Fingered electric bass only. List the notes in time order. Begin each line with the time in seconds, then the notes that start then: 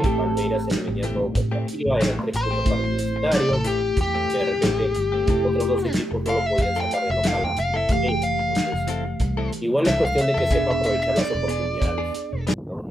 0.04 A1
0.88 A1
1.36 A2
1.86 A1
2.19 A2
2.34 A1
2.67 A1
3.50 A1
3.97 E2
4.64 A1
4.97 G1
5.28 F1
6.11 F1
6.59 F2
7.10 F1
7.42 F2
7.58 F1
7.90 F1
8.73 F1
9.20 C2
9.87 C2
10.04 C2
10.37 F2
10.51 E1
11.34 E1
11.82 E2
12.33 E1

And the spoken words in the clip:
Y Palmeiras se le venía todo cuesta arriba, eran tres puntos para Universitario, que de repente otros dos equipos no lo podían sacar de local a Palmeiras. Entonces, igual es cuestión de que sepa aprovechar las oportunidades. ¿no?